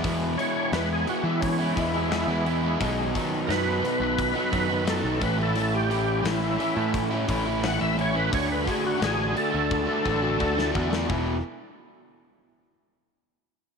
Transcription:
<<
  \new Staff \with { instrumentName = "Tonewheel organ" } { \time 4/4 \key e \major \tempo 4 = 87 r8 cis''8 b'16 gis'16 fis'16 e'16 cis'8 e'4. | r4 <ais' b'>2 a'8 b'16 a'16~ | a'16 g'8. e'4 r4 fis''16 e''16 cis''16 b'16 | cis''16 b'16 gis'16 fis'16 gis'8 a'2 r8 |
r1 | }
  \new Staff \with { instrumentName = "Tonewheel organ" } { \clef bass \time 4/4 \key e \major r2 r8 gis4.~ | gis8 r2. r8 | r1 | r1 |
r1 | }
  \new Staff \with { instrumentName = "Overdriven electric guitar" } { \time 4/4 \key e \major <e gis b e'>8 <e gis b e'>8 <e gis b e'>8 <e gis b e'>16 <gis b e'>8 <gis b e'>16 <e gis b e'>16 <gis b e'>16 <e gis b e'>16 <gis b e'>16 <e gis b e'>16 <gis b e'>16 | <b, dis fis b dis'>8 <dis fis b dis'>8 <b, dis fis b dis'>8 <dis fis b dis'>16 <fis b dis'>8 <fis b dis'>16 <dis fis b dis'>16 <fis b dis'>16 <b, dis fis b dis'>16 <fis b dis'>16 <a, e a cis' e'>16 <a cis' e'>16 | <a, e a cis' e'>8 <e a cis' e'>8 <a, e a cis' e'>8 <e a cis' e'>16 <a cis' e'>8 <a cis' e'>16 <e a cis' e'>16 <a cis' e'>16 <a, e a cis' e'>16 <a cis' e'>16 <e a cis' e'>16 <a cis' e'>16 | <d a d' fis'>8 <d a d' fis'>8 <d a d' fis'>8 <d a d' fis'>16 <a d' fis'>8 <a d' fis'>16 <d a d' fis'>16 <a d' fis'>16 <d a d' fis'>16 <a d' fis'>16 <d a d' fis'>16 <a d' fis'>16 |
<e, b, e>8 r2. r8 | }
  \new Staff \with { instrumentName = "Picked electric bass" } { \clef bass \time 4/4 \key e \major e,8 r8 e,8 r16 e8. e,8. e,8. | b,,8 r8 fis,8 r16 b,,8 r16 fis,8. b,,16 a,,8~ | a,,4 a,,8 r16 a,8. a,,8. a,,8. | d,8 r8 a,,8 r16 d,8 r16 a,,8 d,8 e,8 |
e,,8 r2. r8 | }
  \new DrumStaff \with { instrumentName = "Drums" } \drummode { \time 4/4 <hho bd>8 hho8 <hho sn>8 hho8 <hho bd>8 <hho bd>8 <hho sn>8 hho8 | <hho bd>8 <hho bd>8 <hho sn>8 hho8 <hho bd>8 <hho bd>8 <hho sn>8 <hho bd>8 | hho8 hho8 <hho sn>8 hho8 <hho bd>8 <hho bd>8 <hho sn>8 hho8 | <hho bd>8 <hho bd>8 <hho sn>8 hho8 bd8 bd8 bd16 sn16 bd16 sn16 |
bd4 r4 r4 r4 | }
>>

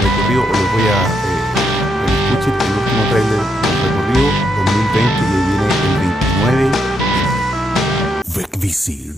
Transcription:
<<
  \new Staff \with { instrumentName = "Transistor combo organ" } { \time 4/4 \key g \major \tempo 4 = 116 b'4 b'4 a'4 g'4 | g'2~ g'8 e'8 g'4 | b'4 b'8. a'4 g'8. a'8~ | a'8 g'4 b'4 e'8 g'4 | }
  \new Staff \with { instrumentName = "Distorted electric guitar" } { \clef bass \time 4/4 \key g \major <g, d g>8 r4 <g, d g>8 r4 <g, d g>8 r8 | <g, d g>8 r4 <g, d g>8 r4 <g, d g>8 r8 | <g, d g>8 r4 <g, d g>8 r4 <g, d g>8 r8 | <g, d g>8 r4 <g, d g>8 r4 <g, d g>8 r8 | }
  \new Staff \with { instrumentName = "Picked electric bass" } { \clef bass \time 4/4 \key g \major g,,4 b,,4 b,,4 b,,8 d,8 | g,,4 b,,4 b,,4 b,,8 d,8 | g,,4 b,,4 b,,4 b,,8 d,8 | g,,4 b,,4 b,,4 b,,8 d,8 | }
  \new DrumStaff \with { instrumentName = "Drums" } \drummode { \time 4/4 <hho bd>4 <hho sn>4 hho4 <hho sn>4 | <hho bd>4 <hho sn>4 hho4 <hho sn>4 | <hho bd>4 <hho sn>4 hho4 <hho sn>4 | <hho bd>4 <hho sn>4 hho4 <hho sn>4 | }
>>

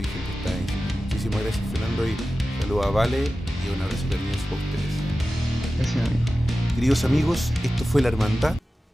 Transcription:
<<
  \new Staff \with { instrumentName = "Distorted electric guitar" } { \clef bass \time 4/4 \key ees \major \tempo 4 = 140 <c, g, c>4 <c, g,>8 <g, d g>8 <c, g,>8 <c, g,>8 <aes, ees aes>8 <c, g,>8 | <f, c f>4 <f, c>8 <c g c'>8 <f, c>8 <f, c>8 <des aes des'>8 <f, c>8 | <f, c f>4 <f, c>8 <c g c'>8 <g, d g>2 | <ees, bes, ees>4 <ees, bes,>8 <bes, f bes>8 <ees, bes,>8 <ees, bes,>8 <bes, f bes>8 <ees, bes,>8 |
<ees, bes, ees>4 <ees, bes,>8 <bes, f bes>8 <ees, bes,>8 <ees, bes,>8 <bes, f bes>8 <ees, bes,>8 | }
  \new Staff \with { instrumentName = "Distorted electric guitar" } { \clef bass \time 4/4 \key ees \major <c, g, c>4 <c, g,>8 <g, d g>8 <c, g,>8 <c, g,>8 <aes, ees aes>8 <c, g,>8 | <f, c f>4 <f, c>8 <c g c'>8 <f, c>8 <f, c>8 <des aes des'>8 <f, c>8 | <f, c f>4 <f, c>8 <c g c'>8 <g, d g>2 | <ees, bes, ees>4 <ees, bes,>8 <bes, f bes>8 <ees, bes,>8 <ees, bes,>8 <bes, f bes>8 <ees, bes,>8 |
<ees, bes, ees>4 <ees, bes,>8 <bes, f bes>8 <ees, bes,>8 <ees, bes,>8 <bes, f bes>8 <ees, bes,>8 | }
  \new Staff \with { instrumentName = "Distorted electric guitar" } { \clef bass \time 4/4 \key ees \major <c, g, c>4 <c, g,>8 <g, d g>8 <c, g,>8 <c, g,>8 <aes, ees aes>8 <c, g,>8 | <f, c f>4 <f, c>8 <c g c'>8 <f, c>8 <f, c>8 <des aes des'>8 <f, c>8 | <f, c f>4 <f, c>8 <c g c'>8 <g, d g>2 | <ees, bes, ees>4 <ees, bes,>8 <bes, f bes>8 <ees, bes,>8 <ees, bes,>8 <bes, f bes>8 <ees, bes,>8 |
<ees, bes, ees>4 <ees, bes,>8 <bes, f bes>8 <ees, bes,>8 <ees, bes,>8 <bes, f bes>8 <ees, bes,>8 | }
  \new Staff \with { instrumentName = "Fingered electric bass" } { \clef bass \time 4/4 \key ees \major c,,4 c,,8 g,,8 c,,8 c,,8 aes,,8 c,,8 | f,,4 f,,8 c,8 f,,8 f,,8 des,8 f,,8 | f,,4 f,,8 c,8 g,,2 | ees,,4 ees,,8 bes,,8 ees,,8 ees,,8 bes,,8 ees,,8 |
ees,,4 ees,,8 bes,,8 ees,,8 ees,,8 bes,,8 ees,,8 | }
  \new DrumStaff \with { instrumentName = "Drums" } \drummode { \time 4/4 <cymc bd>4 <cymc sn>8 bd8 <cymc bd>8 bd8 <cymc sn>8 bd8 | <cymc bd>4 <cymc sn>8 bd8 <cymc bd>8 bd8 <cymc sn>8 bd8 | <cymc bd>4 <cymc sn>8 bd8 <cymc bd>4 sn8 toml16 tomfh16 | <cymc bd>4 <cymc sn>8 bd8 <cymc bd>8 bd8 <cymc sn>8 bd8 |
<cymc bd>4 <cymc sn>8 bd8 <cymc bd>8 bd8 <cymc sn>8 bd8 | }
>>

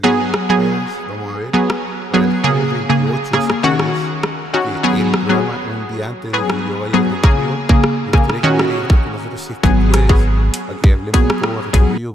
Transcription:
<<
  \new Staff \with { instrumentName = "Synth pluck" } { \time 4/4 \key gis \minor \tempo 4 = 100 <fis b gis'>8. <fis b gis'>16 r4. <fis b gis'>16 r8. <fis b gis'>16 r16 | <cis ais gis'>16 r8 <cis ais gis'>16 r8 <cis ais gis'>16 r16 <dis cis' fis'>4. <dis cis' fis'>8 | <fis b gis'>8. <fis b gis'>16 r4. <fis b gis'>16 r8. <fis b gis'>16 r16 | <cis ais gis'>16 r8 <cis ais gis'>16 r8 <cis ais gis'>16 r16 <dis cis' fis'>4 r4 |
<fis b gis'>8. <fis b gis'>16 r4. <fis b gis'>16 r8. <fis b gis'>16 r16 | }
  \new Staff \with { instrumentName = "FM bass" } { \clef bass \time 4/4 \key gis \minor r1 | r1 | r1 | r1 |
gis,,4. r2 b,,16 r16 | }
  \new DrumStaff \with { instrumentName = "Drums" } \drummode { \time 4/4 r8 ss8 r4 r8. ss16 r4 | r4 r8 ss16 ss16 r16 ss8. ss4 | r8 ss8 r4 r8. ss16 r4 | bd8. bd16 ss8 <bd ss>16 ss16 r16 ss8 bd16 r4 |
bd8 <hh ss>16 bd16 r8 hh8 bd8 <hh bd>16 ss16 ss8 <hh bd>8 | }
>>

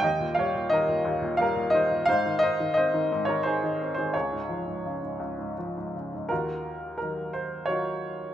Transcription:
<<
  \new Staff \with { instrumentName = "Grand piano" } { \time 3/4 \key ees \dorian \tempo 4 = 87 << { g''8 f''8 ees''4 f''8 ees''8 | f''8 ees''8 ees''8. des''16 c''8. c''16 | des''2 r4 | bes'4 bes'8 c''8 des''4 | } \\ { ees''8 des''8 bes'4 bes'8 c''8 | c''8 c''8 c''8. bes'16 aes'8. aes'16 | aes'2 r4 | <f' ges'>4. r8 <f' ges'>4 | } >> }
  \new Staff \with { instrumentName = "Grand piano" } { \clef bass \time 3/4 \key ees \dorian ees,16 bes,16 g16 bes,16 ees16 bes,16 ees,16 bes,16 g16 bes,16 ees16 bes,16 | aes,16 ees16 ees'16 ees16 c'16 ees16 aes,16 ees16 ees'16 ees16 c'16 ees16 | des,16 aes,16 f16 aes,16 des16 aes,16 des,16 aes,16 f16 aes,16 des16 aes,16 | ees,4 <ees ges ees'>4 <ees ges ees'>4 | }
>>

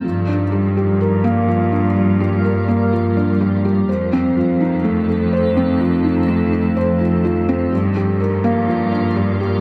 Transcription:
<<
  \new Staff \with { instrumentName = "Ambient pad" } { \time 4/4 \key g \minor \tempo 4 = 125 <g f' bes'>1~ | <g f' bes'>1 | <f ees' a'>1~ | <f ees' a'>1 |
<g f' bes'>1 | }
  \new Staff \with { instrumentName = "Felt piano" } { \time 4/4 \key g \minor f8 d'8 g8 g'8 bes'8 bes8 f8 d'8 | g8 g'8 bes'8 bes8 f8 d'8 g8 g'8 | c''8 c'8 f8 ees'8 a8 a'8 c''8 c'8 | f8 ees'8 a8 a'8 c''8 f8 f8 c'8 |
g8 g'8 bes'8 bes8 f8 d'8 g8 g'8 | }
  \new Staff \with { instrumentName = "Cello section" } { \clef bass \time 4/4 \key g \minor g,1~ | g,1 | f,1~ | f,1 |
g,1 | }
>>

